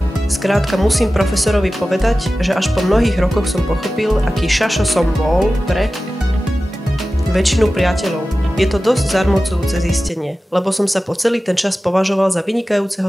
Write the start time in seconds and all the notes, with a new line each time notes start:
Already playing: C#3 E3 G#3 E4
0.15 C#2 G#3 C#4 E4 F#4 G#4 C#5 E5, kick, closed hi-hat
0.42 closed hi-hat
0.55 C#3 E5, kick, closed hi-hat
0.68 G#3 C#4 E4 G#4 C#5, clap, closed hi-hat, tambourine
0.81 C#2
0.94 D#5, kick, closed hi-hat
1.08 C#2
1.21 B1 G#3 C#4 E4 G#4 C#5, kick, closed hi-hat
1.34 closed hi-hat
1.47 C#2 G#3 C#4 E4 G#4 C#5 D#5, kick, closed hi-hat
1.73 clap, closed hi-hat, tambourine
2.00 F#1, closed hi-hat
2.26 G#1 D#3 G#3 B3 D#4 F#4 G#4 B4, kick, closed hi-hat
2.52 C#4, closed hi-hat
2.65 G#2 D#5, muted clean electric guitar stroke, kick, closed hi-hat
2.78 B3 D#4 F#4 G#4 B4, clap, closed hi-hat, tambourine
2.92 G#1, muted clean electric guitar stroke
3.05 B4, kick, closed hi-hat
3.18 G#1 D#4
3.31 B1 B3 D#4 F#4 G#4 B4, muted clean electric guitar stroke, kick, closed hi-hat
3.44 B3, closed hi-hat
3.57 G#1 B3 C#4 D#4 F#4 G#4 B4 C#5, kick, closed hi-hat
3.84 D#4, clap, closed hi-hat, tambourine
4.10 F#1, muted clean electric guitar stroke, closed hi-hat
4.23 F#4
4.36 G#1 B3 D#4 F#4 G#4 B4 D#5, kick, closed hi-hat
4.63 muted clean electric guitar stroke, closed hi-hat
4.76 G#2 F#4 D#5, kick, closed hi-hat
4.89 B3 D#4 F#4 G#4 A#4, muted clean electric guitar stroke, clap, closed hi-hat, tambourine
5.02 G#1 D#4
5.15 C#4 C#5, kick, closed hi-hat
5.28 G#1
5.41 F#1 B3 D#4 F#4 G#4 B4, muted clean electric guitar stroke, closed hi-hat
5.55 B3, closed hi-hat
5.68 G#1 B3 C#4 D#4 F#4 G#4 B4 D#5, kick, closed hi-hat
5.94 clap, closed hi-hat, tambourine
6.08 B3
6.21 B1 F#5, muted clean electric guitar stroke, closed hi-hat
6.34 G#3
6.47 C#2 C#3 E3 G#3 B3 C#4 E4 G#4 C#5, kick, closed hi-hat
6.73 C#4, closed hi-hat
6.86 C#3 D#5, muted clean electric guitar stroke, kick, closed hi-hat
6.99 G#3 C#4 D#4 E4 G#4 C#5, clap, closed hi-hat, tambourine
7.13 C#2, muted clean electric guitar stroke
7.26 E5, kick, closed hi-hat
7.39 C#2 D#4
7.52 D#2 G#3 C#4 E4 G#4 C#5, muted clean electric guitar stroke, kick, closed hi-hat
7.66 B3, closed hi-hat
7.78 C#2 G#3 C#4 E4 G#4 C#5 E5, kick, closed hi-hat
8.05 D#4, clap, closed hi-hat, tambourine
8.31 B1, muted clean electric guitar stroke, closed hi-hat
8.45 E4
8.57 C#2 G#3 C#4 E4 G#4 C#5 D#5, kick, closed hi-hat
8.84 muted clean electric guitar stroke, closed hi-hat
8.97 C#3 D#4 E5, kick, closed hi-hat
9.10 G#3 C#4 E4 G#4 C#5, muted clean electric guitar stroke, clap, closed hi-hat, tambourine
9.23 C#2 C#4
9.36 B3 D#5, kick, closed hi-hat
9.50 C#2
9.63 G#3 C#4 E4 G#4 C#5, muted clean electric guitar stroke, kick, closed hi-hat
9.76 B1 C#4, closed hi-hat
9.89 C#2 G#3 C#4 E4 G#4 C#5, kick, closed hi-hat
10.02 B1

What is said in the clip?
skrátka, musím profesorovi povedať, že až po mnohých rokoch som pochopil, aký šašo som bol pre väčšinu priateľov. Je to dosť zarmucujúce zistenie, lebo som sa po celý ten čas považoval za vynikajúceho